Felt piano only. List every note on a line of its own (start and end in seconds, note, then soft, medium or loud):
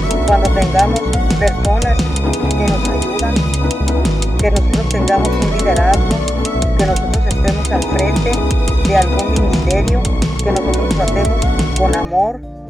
0.00 0.10 F#4 loud
0.08 0.84 A3 loud
0.08 0.85 B3 medium
0.08 0.86 C#4 medium
0.08 0.87 D4 medium
0.14 0.87 F#4 loud
0.85 1.45 A3 medium
0.85 1.45 B3 medium
0.85 1.46 C#4 medium
0.85 1.46 D4 medium
0.91 1.47 A4 medium
2.24 2.38 B3 medium
2.24 2.39 C#4 medium
2.24 2.40 D#4 medium
2.24 2.41 E4 medium
2.24 2.41 G#4 loud
2.40 2.81 B3 loud
2.40 2.82 C#4 medium
2.40 2.83 D#4 medium
2.44 2.84 E4 medium
2.44 2.84 G#4 loud
2.83 3.59 B3 loud
2.83 3.60 C#4 medium
2.83 3.60 D#4 medium
2.87 3.61 E4 medium
2.87 3.62 G#4 loud
3.61 3.85 B3 medium
3.61 3.85 C#4 medium
3.61 3.86 D#4 medium
3.61 3.87 E4 medium
3.61 3.87 B4 medium
3.86 3.92 B3 medium
3.86 3.94 C#4 medium
3.86 3.94 D#4 medium
3.86 3.95 E4 medium
3.86 3.95 B4 loud
3.94 4.37 B3 medium
3.94 4.38 C#4 medium
3.94 4.38 D#4 medium
3.98 4.39 E4 medium
3.98 4.40 F#4 loud
4.98 5.12 A3 medium
4.98 5.14 B3 medium
4.98 5.15 C#4 medium
4.98 5.15 D4 medium
4.98 5.15 F#4 loud
5.14 5.55 A3 loud
5.14 5.56 B3 medium
5.14 5.57 C#4 medium
5.18 5.58 D4 medium
5.18 5.59 F#4 loud
5.56 6.32 A3 loud
5.56 6.33 B3 medium
5.56 6.34 C#4 medium
5.60 6.35 D4 medium
5.60 6.36 F#4 loud
6.34 6.93 A3 medium
6.34 6.94 B3 medium
6.34 6.94 C#4 medium
6.38 6.95 D4 medium
6.38 6.96 A4 medium
7.72 7.87 B3 medium
7.72 7.88 C#4 medium
7.72 7.89 D#4 medium
7.72 7.89 E4 medium
7.72 7.90 G#4 loud
7.88 8.29 B3 loud
7.88 8.31 C#4 medium
7.88 8.32 D#4 medium
7.92 8.32 E4 medium
7.92 8.33 G#4 loud
8.31 9.07 B3 medium
8.31 9.08 C#4 medium
8.31 9.09 D#4 medium
8.35 9.10 E4 medium
8.35 9.10 G#4 loud
9.10 9.33 B3 medium
9.10 9.34 C#4 medium
9.10 9.35 D#4 medium
9.10 9.35 E4 medium
9.10 9.36 B4 medium
9.35 9.41 B3 medium
9.35 9.42 C#4 medium
9.35 9.43 D#4 medium
9.35 9.43 E4 medium
9.35 9.44 B4 medium
9.42 9.85 B3 medium
9.42 9.86 C#4 medium
9.42 9.87 D#4 medium
9.46 9.87 E4 medium
9.46 9.88 F#4 loud
10.47 10.61 A3 medium
10.47 10.63 B3 medium
10.47 10.63 C#4 medium
10.47 10.64 D4 medium
10.47 10.64 F#4 medium
10.63 11.04 A3 loud
10.63 11.05 B3 medium
10.63 11.06 C#4 medium
10.67 11.07 D4 medium
10.67 11.07 F#4 loud
11.05 11.81 A3 medium
11.05 11.82 B3 medium
11.05 11.83 C#4 medium
11.09 11.84 D4 medium
11.09 11.85 F#4 loud
11.83 12.05 A3 medium
11.83 12.05 B3 medium
11.83 12.05 C#4 medium
11.87 12.05 D4 medium
11.87 12.05 A4 medium